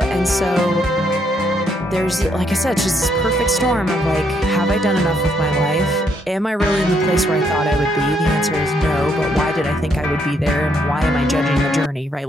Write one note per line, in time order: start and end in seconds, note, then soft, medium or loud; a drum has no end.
0.01 0.43 C2 medium
0.01 1.39 C3 medium
0.01 0.28 G4 medium
0.01 kick loud
0.01 closed hi-hat medium
0.27 1.10 G3 medium
0.27 0.57 G4 medium
0.27 kick medium
0.27 closed hi-hat medium
0.56 0.77 G2 medium
0.56 1.39 E3 medium
0.56 1.63 C5 medium
0.56 snare loud
0.56 closed hi-hat loud
0.69 high conga medium
0.83 1.95 C4 medium
0.83 kick medium
0.83 closed hi-hat medium
0.83 high conga medium
0.83 low conga medium
0.97 1.18 G2 medium
0.97 high conga medium
1.10 1.67 G3 medium
1.10 closed hi-hat medium
1.38 1.59 G2 medium
1.38 2.22 E3 medium
1.38 closed hi-hat medium
1.52 low conga medium
1.66 2.50 G3 medium
1.66 snare loud
1.66 closed hi-hat medium
1.80 2.12 A1 medium
1.80 high conga medium
1.93 2.23 C4 medium
1.93 closed hi-hat medium
1.93 low conga medium
2.20 2.63 E2 medium
2.20 3.60 E2 medium
2.20 kick loud
2.20 closed hi-hat medium
2.50 3.32 G3 medium
2.50 closed hi-hat medium
2.76 2.98 B1 medium
2.76 3.59 E3 medium
2.76 snare loud
2.76 closed hi-hat medium
2.91 high conga medium
3.02 4.13 B3 medium
3.02 3.58 B4 loud
3.02 kick medium
3.02 closed hi-hat medium
3.02 high conga medium
3.02 low conga medium
3.18 3.38 B1 medium
3.18 high conga medium
3.32 3.86 G3 medium
3.32 closed hi-hat medium
3.46 kick medium
3.59 3.80 B1 loud
3.59 4.42 E3 medium
3.59 3.71 B4 loud
3.59 closed hi-hat medium
3.74 low conga medium
3.87 4.42 G3 medium
3.87 4.44 G4 medium
3.87 snare loud
3.87 closed hi-hat medium
4.00 4.32 C#2 medium
4.00 high conga medium
4.14 4.42 B3 medium
4.14 closed hi-hat medium
4.14 low conga medium
4.42 5.79 G2 medium
4.42 4.84 G2 medium
4.42 6.03 B4 medium
4.42 kick loud
4.42 closed hi-hat medium
4.68 5.51 B3 medium
4.68 kick medium
4.68 closed hi-hat medium
4.96 5.18 D2 medium
4.96 5.79 G3 medium
4.96 snare loud
4.96 closed hi-hat loud
5.11 high conga medium
5.24 6.06 D4 medium
5.24 kick medium
5.24 closed hi-hat medium
5.24 high conga medium
5.24 low conga medium
5.38 5.59 D2 medium
5.38 high conga medium
5.52 6.06 B3 medium
5.52 closed hi-hat loud
5.52 high conga medium
5.78 5.89 D2 loud
5.78 6.07 G3 medium
5.78 closed hi-hat medium
5.93 low conga medium
6.07 kick loud
6.07 crash medium
6.60 6.93 G#1 medium
6.60 7.13 G#2 medium
6.60 7.13 D#3 medium
6.60 7.03 G#3 medium
6.60 7.03 B3 medium
6.60 6.86 D#4 medium
6.60 7.01 D#4 medium
6.60 7.00 G#4 loud
6.60 kick loud
6.60 crash loud
6.86 7.44 F#4 medium
6.86 closed hi-hat medium
7.01 7.34 G#2 medium
7.01 7.14 G#3 medium
7.01 7.16 B3 medium
7.01 7.15 D#4 medium
7.01 7.16 G#4 medium
7.01 high conga medium
7.14 7.70 G#2 medium
7.14 7.70 D#3 medium
7.14 7.40 G#3 medium
7.14 7.42 B3 medium
7.14 7.42 D#4 loud
7.14 7.43 G#4 loud
7.14 kick loud
7.14 closed hi-hat medium
7.14 low conga medium
7.18 snare loud
7.41 7.55 F#1 medium
7.41 7.57 G#3 medium
7.41 7.56 B3 medium
7.41 7.56 D#4 medium
7.41 7.96 G#4 loud
7.41 7.56 G#4 medium
7.41 closed hi-hat medium
7.41 low conga medium
7.58 muted clean electric guitar stroke soft
7.72 7.82 B1 medium
7.72 kick loud
7.72 closed hi-hat medium
7.72 high conga medium
7.85 7.98 G#3 medium
7.85 7.99 B3 medium
7.85 8.00 D#4 medium
7.85 8.00 G#4 medium
7.97 8.09 G#1 medium
7.97 8.13 G#3 medium
7.97 8.12 B3 medium
7.97 8.49 G#4 loud
7.97 closed hi-hat medium
7.97 low conga medium
8.01 8.12 D#4 medium
8.01 8.12 G#4 medium
8.13 muted clean electric guitar stroke soft
8.13 high conga medium
8.25 8.66 G#2 medium
8.25 8.47 G#2 loud
8.25 8.67 D#3 medium
8.25 8.41 G#3 loud
8.25 8.39 B3 medium
8.25 8.38 D#4 loud
8.25 8.37 G#4 loud
8.25 kick loud
8.25 snare loud
8.25 closed hi-hat medium
8.39 8.52 G#3 medium
8.39 8.53 B3 medium
8.39 8.54 D#4 medium
8.39 8.55 G#4 medium
8.53 8.64 F#1 loud
8.53 8.79 G#3 medium
8.53 8.79 B3 medium
8.53 8.80 D#4 medium
8.53 9.59 G4 medium
8.53 8.80 G#4 medium
8.53 closed hi-hat medium
8.53 low conga medium
8.81 9.02 E1 medium
8.81 9.35 E2 medium
8.81 9.36 B2 medium
8.81 9.23 E3 medium
8.81 9.22 G3 medium
8.81 9.22 B3 medium
8.81 9.21 G4 medium
8.81 kick loud
8.81 closed hi-hat medium
8.96 snare soft
9.09 closed hi-hat medium
9.22 9.43 B1 medium
9.22 9.36 E3 medium
9.22 9.37 G3 medium
9.22 9.37 B3 medium
9.22 9.38 G4 medium
9.22 closed hi-hat medium
9.22 high conga medium
9.36 9.91 E2 medium
9.36 9.91 B2 medium
9.36 9.63 E3 loud
9.36 9.64 G3 medium
9.36 9.64 B3 medium
9.36 9.65 G4 loud
9.36 kick loud
9.36 snare loud
9.36 closed hi-hat medium
9.36 low conga medium
9.63 9.84 E1 medium
9.63 9.78 E3 medium
9.63 9.78 G3 medium
9.63 9.77 B3 medium
9.63 9.77 G4 medium
9.63 closed hi-hat medium
9.63 low conga medium
9.78 muted clean electric guitar stroke soft
9.91 10.12 E1 loud
9.91 kick loud
9.91 closed hi-hat medium
9.91 high conga medium
10.04 10.16 E3 medium
10.04 10.17 G3 medium
10.04 10.17 B3 medium
10.04 10.18 G4 medium
10.18 10.31 E3 medium
10.18 10.30 G3 medium
10.18 10.31 B3 medium
10.18 10.30 G4 medium
10.18 closed hi-hat medium
10.18 low conga medium
10.31 muted clean electric guitar stroke soft
10.31 high conga medium
10.46 10.87 E2 medium
10.46 10.88 E2 loud
10.46 10.88 B2 loud
10.46 10.62 E3 loud
10.46 10.61 G3 loud
10.46 10.60 B3 loud
10.46 10.59 G4 loud
10.46 kick loud
10.46 snare loud
10.46 closed hi-hat medium
10.61 10.72 E3 medium
10.61 10.73 G3 medium
10.61 10.74 B3 medium
10.61 10.75 G4 medium
10.73 10.99 E3 medium
10.73 11.00 G3 medium
10.73 11.00 B3 medium
10.73 11.01 G4 medium
10.73 closed hi-hat medium
10.73 low conga medium
11.01 11.33 C#2 medium
11.01 11.56 C#3 medium
11.01 11.57 F3 medium
11.01 11.44 G#3 medium
11.01 11.29 B3 medium
11.01 11.44 C#4 loud
11.01 11.42 F4 loud
11.01 kick loud
11.01 closed hi-hat medium
11.29 11.86 C#4 loud
11.29 closed hi-hat medium
11.42 11.74 C#3 medium
11.42 11.57 G#3 medium
11.42 11.58 C#4 medium
11.42 11.59 F4 medium
11.42 high conga medium
11.56 11.86 C#3 medium
11.56 11.84 F3 loud
11.56 11.85 G#3 loud
11.56 11.86 C#4 medium
11.56 11.86 F4 loud
11.56 kick loud
11.56 snare loud
11.56 closed hi-hat medium
11.56 low conga medium